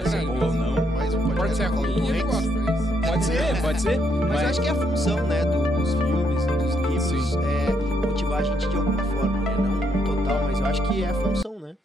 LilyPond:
<<
  \new Staff \with { instrumentName = "Synth texture" } { \time 4/4 \key d \minor \tempo 4 = 126 d'''1~ | d'''1 | d'''1~ | d'''1~ |
d'''1~ | d'''1 | }
  \new Staff \with { instrumentName = "Soft synth lead" } { \time 4/4 \key d \minor r1 | r1 | d''2. d''4 | c''2.~ c''8 r8 |
r1 | r2. c''4 | }
  \new Staff \with { instrumentName = "Synth stab" } { \time 4/4 \key d \minor <e c' a' e''>16 r8 <e c' a' e''>8 r16 <e c' a' e''>16 r8. <e c' a' a''>8 r16 <e c' a' e''>16 r8 | <e c' a' e''>16 r8 <e c' a' e''>8 r16 <e c' a' e''>16 r8. <e c' a' a''>8 r16 <e c' a' e''>16 r8 | <f c' a' d''>16 r8 <f c' a' d''>8 r16 <f c' a' d''>16 r8. <f c' a' f''>8 r16 <f c' a' d''>16 r8 | <f c' a' d''>16 r8 <f c' a' d''>8 r16 <f c' a' d''>16 r8. <f c' a' f''>8 r16 <f c' a' d''>16 r8 |
<g bes a' d''>16 r8 <g bes a' d''>8 r16 <g bes a' d''>16 r8. <g bes a' f''>8 r16 <g bes a' d''>16 r8 | <g bes a' d''>16 r8 <g bes a' d''>8 r16 <g bes a' d''>16 r4 <g bes a' f''>16 r8 <g bes a' d''>8 | }
  \new Staff \with { instrumentName = "Synth arpeggio sound" } { \time 4/4 \key d \minor a'16 a16 a16 a'16 a16 a16 bes'16 a16 a'16 a16 a16 c''16 a16 a16 a16 d''16 | a16 a16 d''16 a16 a16 a16 e''16 a16 a16 e''4. r16 | a'16 d'16 d'16 a'16 d'16 d'16 bes'16 d'16 a'16 d'16 d'16 c''16 d'16 d'16 d'16 d''16 | d'16 d'16 d''16 d'16 d'16 d'16 c''16 d'16 d'16 a'4. r16 |
bes'16 d'16 d'16 bes'16 d'16 d'16 c''16 d'16 c''16 d'16 d'16 d''16 d'16 d'16 d'16 e''16 | d'16 d'16 f''16 d'16 d'16 d'16 f''16 d'16 d'16 f''4. r16 | }
  \new Staff \with { instrumentName = "Analog synth pad" } { \time 4/4 \key d \minor << { e'1~ | e'1 | <d c' f'>1~ | <d c' f'>1 |
<g a' bes'>1~ | <g a' bes'>1 | } \\ { <a c'>1~ | <a c'>1~ | <a c'>1~ | <a c'>1 |
d'1~ | d'1 | } >> }
  \new Staff \with { instrumentName = "Analog synth bass" } { \clef bass \time 4/4 \key d \minor a,,1~ | a,,1 | d,1~ | d,1 |
g,,1~ | g,,1 | }
>>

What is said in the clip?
é vai ser boa ou mesmo. não. Mais um podcast se é pra falar do ruim, Tom Hanks. gosta, é isso. Pode ser, pode ser. Mas, eu acho que é a função, né, do- dos filmes, dos livros, Sim. é motivar a gente de alguma forma, né? Não um total, mas eu acho que é a função, né?